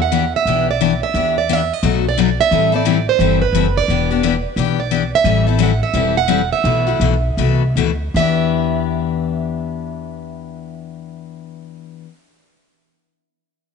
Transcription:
Already playing: upright bass E2
0.02 steel-string acoustic guitar F#5
0.12 steel-string acoustic guitar E3 B3 D4 G4
0.36 steel-string acoustic guitar E5
0.45 upright bass B1, steel-string acoustic guitar E3 B3 D4 G4
0.71 steel-string acoustic guitar D5
0.81 steel-string acoustic guitar E3 B3 D4 G4
1.03 steel-string acoustic guitar E5
1.14 upright bass E2, steel-string acoustic guitar E3 B3 D4 G4
1.38 steel-string acoustic guitar D5
1.49 steel-string acoustic guitar E3 B3 D4 G4 E5
1.73 steel-string acoustic guitar D#5
1.83 upright bass B1, steel-string acoustic guitar B2 F#3 A3 D#4 F#4
2.09 steel-string acoustic guitar D5
2.17 steel-string acoustic guitar B2 F#3 A3 D#4 F#4
2.41 steel-string acoustic guitar E5
2.51 upright bass A1, steel-string acoustic guitar E3 G3 C4 E4 A4
2.72 steel-string acoustic guitar C4 E4 A4 D5
2.85 steel-string acoustic guitar E3 G3 C4 E4 A4
3.09 steel-string acoustic guitar C5
3.19 upright bass G1, steel-string acoustic guitar E3 G3 C4 E4 A4
3.42 steel-string acoustic guitar B4
3.52 upright bass F#1, steel-string acoustic guitar E3 G3 C4 E4 A4
3.77 steel-string acoustic guitar D5
3.88 upright bass E1, steel-string acoustic guitar E3 B3 D4 G4
4.11 steel-string acoustic guitar B3 D4 G4
4.23 steel-string acoustic guitar E3 B3 D4 G4
4.56 upright bass B1, steel-string acoustic guitar E3 B3 D4 G4
4.80 steel-string acoustic guitar D5
4.91 steel-string acoustic guitar E3 B3 D4 G4
5.15 steel-string acoustic guitar E5
5.24 upright bass A1, steel-string acoustic guitar E3 G3 C4 E4 A4
5.47 steel-string acoustic guitar C4 E4 A4
5.59 steel-string acoustic guitar E3 G3 C4 E4 A4
5.63 steel-string acoustic guitar F#5
5.83 steel-string acoustic guitar E5
5.93 upright bass E1, steel-string acoustic guitar E3 G3 C4 E4 A4
6.17 steel-string acoustic guitar F#5
6.28 steel-string acoustic guitar E3 G3 C4 E4 A4
6.53 steel-string acoustic guitar E5
6.64 upright bass B1, steel-string acoustic guitar B2 E3 A3 E4 F#4
6.87 steel-string acoustic guitar A3 E4 F#4
7.00 upright bass B1, steel-string acoustic guitar B2 E3 A3 E4 F#4
7.37 upright bass C2, steel-string acoustic guitar B2 E3 A3 E4 F#4
7.76 upright bass D2, steel-string acoustic guitar B2 E3 A3 E4 F#4
8.14 upright bass E2, steel-string acoustic guitar E3 B3 D4 E5
8.19 steel-string acoustic guitar G4

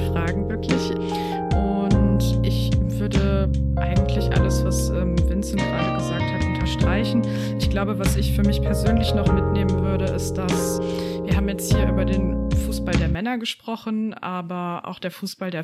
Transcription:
Already playing: fingered electric bass F1, tine electric piano F3 D#4 G4 G#4 A#4
0.28 closed hi-hat
0.68 tine electric piano F3 D#4 G4 G#4 A#4, snare, closed hi-hat
1.09 tine electric piano G#5, closed hi-hat
1.32 tine electric piano G5
1.51 tine electric piano F5, kick, closed hi-hat
1.90 fingered electric bass A#1, tine electric piano A#2 G#3 C#4 C5, kick, closed hi-hat
2.33 closed hi-hat
2.72 kick, closed hi-hat
3.13 fingered electric bass C#2, snare, closed hi-hat
3.54 closed hi-hat
3.77 tine electric piano C5 F5
3.96 fingered electric bass B1, tine electric piano G#4 C#5, kick, closed hi-hat
4.18 tine electric piano F4 A#4
4.35 fingered electric bass C2, tine electric piano C3 A#3 D#4 C5, kick, closed hi-hat
4.79 closed hi-hat
5.17 kick, closed hi-hat
5.57 tine electric piano C3 A#3 D#4 D5, clean electric guitar D#4, snare, closed hi-hat
5.68 tine electric piano D#5
5.79 clean electric guitar G4, snare
5.99 clean electric guitar F4, closed hi-hat
6.20 clean electric guitar D#4, mid tom
6.41 closed hi-hat, mid tom
6.61 floor tom
6.80 tine electric piano A#2 G#3 C#4 C5, kick, closed hi-hat
7.23 closed hi-hat
7.62 kick, closed hi-hat
8.04 fingered electric bass C2, snare, closed hi-hat
8.44 tine electric piano G#4 C#5, closed hi-hat
8.66 tine electric piano A#4 D#5
8.86 fingered electric bass E1, tine electric piano C5 F5, kick, closed hi-hat
9.07 tine electric piano G#4 C#5
9.26 fingered electric bass F1, tine electric piano F3 D#4 G4 G#4 A#4, kick, closed hi-hat
9.69 closed hi-hat
10.07 closed hi-hat
10.49 tine electric piano F3 D#4 G4 G#4, snare, closed hi-hat
10.53 tine electric piano A#4
10.59 tine electric piano C5
10.90 closed hi-hat
11.31 kick, closed hi-hat
11.70 fingered electric bass A#1, tine electric piano A#2 G#3 C4 C5, kick, closed hi-hat
11.80 tine electric piano C#4
12.13 closed hi-hat
12.51 kick, closed hi-hat
12.93 fingered electric bass C#2, snare, closed hi-hat

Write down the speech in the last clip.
Fragen, wirklich. Und ich würde eigentlich alles, was ähm, Vincent gerade gesagt hat, unterstreichen. Ich glaube, was ich für mich persönlich noch mitnehmen würde, ist, dass wir haben jetzt hier über den Fußball der Männer gesprochen, aber auch der Fußball der